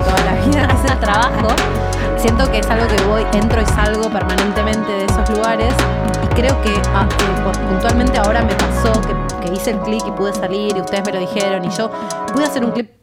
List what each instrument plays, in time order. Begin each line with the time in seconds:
Already playing: synth drone F#3 C#4 G#4 A4, santur C#4 E4 F#4 C#5, synth texture D#4 D#5
0.00 detuned saw bass A1
0.09 snare, mid tom
0.17 santur F#4, snare, closed hi-hat
0.35 detuned saw bass F#1
0.44 mid tom
0.52 closed hi-hat
0.61 kick
0.70 santur E4, kick
0.79 mid tom
0.87 kick, closed hi-hat
1.05 santur C#5, closed hi-hat, mid tom, shaker
1.14 detuned saw bass A1, closed hi-hat
1.23 closed hi-hat
1.40 detuned saw bass A1, kick, mid tom
1.49 detuned saw bass F#1, snare, shaker
1.57 santur F#4, snare, closed hi-hat
1.75 mid tom, shaker
1.93 santur C#4, closed hi-hat
2.01 mid tom
2.19 shaker
2.28 detuned saw bass F#1, santur F#4, kick, closed hi-hat
2.36 mid tom
2.45 closed hi-hat, shaker
2.63 detuned saw bass A1, closed hi-hat
2.71 mid tom
2.80 santur E4, kick
2.89 snare
2.98 snare, closed hi-hat, mid tom
3.15 detuned saw bass F#1, santur F#5
3.33 detuned saw bass E1, santur F#4, closed hi-hat, mid tom
3.42 kick, closed hi-hat
3.50 kick
3.68 detuned saw bass G#1, synth drone G#3 D#4 G#4 B4, santur F#4, kick, closed hi-hat
3.77 mid tom
3.86 closed hi-hat, shaker
3.94 closed hi-hat
4.03 closed hi-hat
4.12 mid tom
4.20 santur D#4, kick
4.29 snare, shaker
4.38 santur D#4, snare, closed hi-hat
4.47 mid tom
4.56 detuned saw bass C#2, santur C#5, shaker
4.73 closed hi-hat, mid tom
5.00 shaker
5.08 detuned saw bass G#1, santur F#4, kick, closed hi-hat, mid tom
5.26 closed hi-hat
5.31 shaker
5.35 closed hi-hat
5.44 santur C#4, closed hi-hat, mid tom
5.61 detuned saw bass B1, kick
5.70 snare, mid tom
5.79 santur F#4, snare, closed hi-hat
5.96 detuned saw bass G#1
6.05 mid tom
6.14 closed hi-hat
6.23 kick
6.31 santur D#4, kick
6.40 mid tom
6.49 santur D#4, kick, closed hi-hat
6.66 santur C#5, closed hi-hat, mid tom, shaker
6.75 detuned saw bass B1, closed hi-hat
6.84 closed hi-hat
7.01 detuned saw bass B1, kick, mid tom
7.10 detuned saw bass G#1, snare, shaker
7.19 santur F#4, snare, closed hi-hat
7.37 mid tom, shaker
7.54 santur C#4, closed hi-hat
7.63 mid tom
7.81 shaker
7.89 detuned saw bass G#1, santur F#4, kick, closed hi-hat
7.98 mid tom
8.07 closed hi-hat, shaker
8.16 closed hi-hat
8.24 detuned saw bass B1, closed hi-hat
8.33 mid tom
8.42 santur D#4, kick
8.51 snare, shaker
8.59 santur D#4, snare, closed hi-hat, mid tom
8.77 santur C#5
8.86 snare
8.94 detuned saw bass D#1, closed hi-hat, mid tom
9.03 closed hi-hat
9.29 synth drone F#3 C#4 G#4 A4, synth texture D#4 D#5, santur F#4, closed hi-hat, impact
9.38 mid tom
9.47 closed hi-hat
9.56 closed hi-hat
9.64 closed hi-hat
9.73 mid tom
9.82 santur E4
9.99 santur E4, closed hi-hat
10.08 mid tom
10.17 santur C#5
10.35 closed hi-hat, mid tom
10.70 santur F#4, closed hi-hat, mid tom
10.87 closed hi-hat
10.96 closed hi-hat
11.05 santur C#4, closed hi-hat, mid tom
11.31 mid tom
11.40 santur F#4, closed hi-hat
11.66 mid tom
11.75 closed hi-hat
11.93 santur E4
12.02 mid tom
12.10 santur E4, closed hi-hat
12.28 santur C#5, closed hi-hat, mid tom
12.37 closed hi-hat
12.45 closed hi-hat
12.63 mid tom